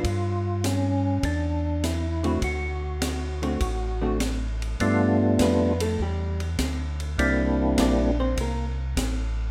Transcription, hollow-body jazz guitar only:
X:1
M:4/4
L:1/8
Q:"Swing" 1/4=101
K:Ddor
V:1 name="Hollow-body jazz guitar"
z6 z [D,A,C^F] | z3 [D,A,C^F] z [D,A,CF] z2 | z2 [B,B] [A,A] [G,G] z3 | z2 [Dd] [Cc] [_B,_B] z3 |]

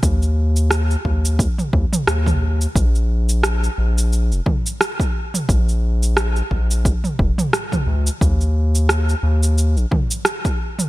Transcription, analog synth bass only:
X:1
M:4/4
L:1/16
Q:"Swing 16ths" 1/4=88
K:Eblyd
V:1 name="Analog synth bass" clef=bass
E,,4- E,, z E,,2 z2 E,, z E,,3 z | B,,,4- B,,, z B,,,3 F,,, z6 | B,,,4- B,,, z B,,,2 z2 F,,, z3 D,, z | E,,4- E,, z E,,3 B,,, z6 |]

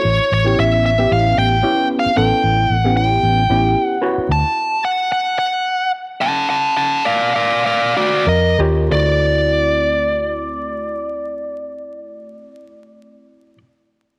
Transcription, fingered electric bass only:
X:1
M:4/4
L:1/16
Q:"Swing 16ths" 1/4=106
K:Dmix
V:1 name="Fingered electric bass" clef=bass
A,,, z A,,,2 A,,,4 A,,,2 A,,,2 z4 | A,,, z A,,,2 A,,,4 A,,,2 A,,,2 z4 | D,, z12 z3 | z12 =F,,2 _E,,2 |
D,,16- | D,,16 |]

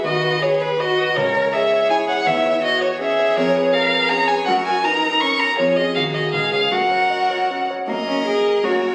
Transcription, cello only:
X:1
M:3/4
L:1/8
Q:1/4=162
K:C#dor
V:1 name="Cello"
F2 G2 F2 | A2 G4 | E2 F2 G2- | [K:F#] G2 A2 G2 |
F2 D2 C2 | E2 G4 | F4- F z | A, C G2 F2 |]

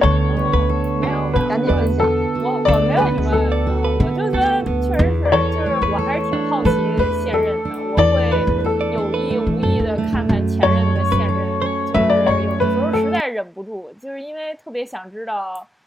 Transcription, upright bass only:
X:1
M:4/4
L:1/16
Q:1/4=91
K:D
V:1 name="Upright bass" clef=bass
D,,3 D,,4- D,, D,2 E,,4 z2 | D,,3 D,,4- D,, D,2 D,,2 D,,2 E,,2- | E,,3 E,,4- E,, E,2 E,,4 z2 | E,,3 E,,4- E,, z E, F,, E,,2 E,, F,,2- |
F,,3 F,,4- F,, F,2 F,,4 z2 |]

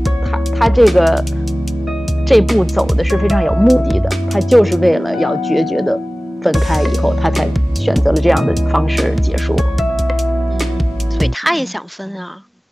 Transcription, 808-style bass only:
X:1
M:4/4
L:1/16
Q:1/4=148
K:C#m
V:1 name="808-style bass" clef=bass
C,,2 C,,4 C,,8- C,,2- | C,,4 C,,8 C,,4 | B,,,2 B,,,4 F,,8- F,,2 | z16 |
C,,2 C,,8 C,,2 G,,2 C,,2- | C,,2 C, C,, C,,6 C,,4 C,,2 | B,,,2 B,,,8 A,,,4 B,,2 |]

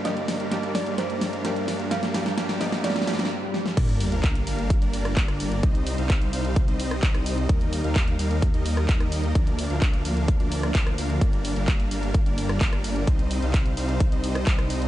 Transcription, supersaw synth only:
X:1
M:4/4
L:1/16
Q:1/4=129
K:Cm
V:1 name="Supersaw synth"
[G,B,DBd]3 [G,B,DBf] [G,B,DBd]3 [G,B,DBf] [G,B,DBd]3 [G,B,DBf] [G,B,DBd]3 [G,B,DBf] | [G,B,DBd]2 [G,B,DBd]2 [G,B,DBd]2 [G,B,DBd]2 [G,B,DBd]2 [G,B,DBd]2 z4 | [G,B,DBd]3 [G,B,DBf]3 [G,B,DBf]2 z [G,B,DBd]3 [G,B,DBd]4 | [G,CEce]3 [G,CEcf]3 [G,CEcf]2 z [G,CEce]3 [G,CEce]4 |
[G,B,EBe]3 [G,B,EBf]3 [G,B,EBf]2 z [G,B,EBe]3 [G,B,EBe]4 | [F,B,DBd]3 [F,B,DBf]3 [F,B,DBf]2 z [F,B,DBd]3 [F,B,DBc]2 [F,B,DBf]2 | [G,B,DBd]3 [G,B,DBf]3 [G,B,DBf]2 z [G,B,DBd]3 [G,B,DBd]4 | [G,CEce]3 [G,CEcf]3 [G,CEcf]2 z [G,CEce]3 [G,CEce]4 |]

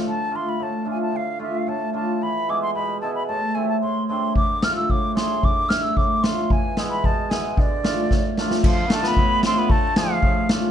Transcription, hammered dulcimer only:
X:1
M:2/4
L:1/16
Q:1/4=112
K:none
V:1 name="Hammered dulcimer"
z2 [A,DF] z3 [A,DF] z | z2 [A,DF] z3 [A,DF] z | z2 [^G,B,E] z3 [G,B,E] z | z2 [A,CE] z3 [A,CD] z |
z2 [A,DF] z3 [A,D^G] z | z2 [A,DE] z3 [A,DF] z | z2 [^G,B,E] z3 [G,B,E] z | z2 [A,DF] z3 [A,DF] z |
z2 [A,DF] z3 [A,DF] z | z2 [A,D^G] z3 [A,DF] z |]
V:2 name="Hammered dulcimer" clef=bass
D,4 A,,4 | D,4 A,,4 | E,4 B,,4 | A,,4 A,,4 |
D,4 A,,4 | D,4 A,,4 | E,4 B,,4 | D,4 A,,4 |
D,4 A,,4 | D,4 A,,4 |]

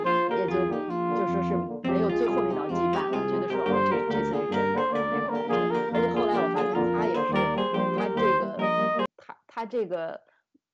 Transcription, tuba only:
X:1
M:9/8
L:1/8
Q:3/8=99
K:Bbmix
V:1 name="Tuba" clef=bass
B,,, z F,,2 B,,,2 F,,3 | F,,2 C,,2 F,,2 C,,3 | G,,2 D,,2 G,,2 D,,3 | B,,,2 F,,2 B,,,2 F,,3 |
E,,2 B,,,2 E,,2 B,,,3 |]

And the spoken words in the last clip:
也就就说是没有最后那道羁绊了，觉得说哦，这这次是真的了那种感觉。而且后来我发现他也是，他这个他他这个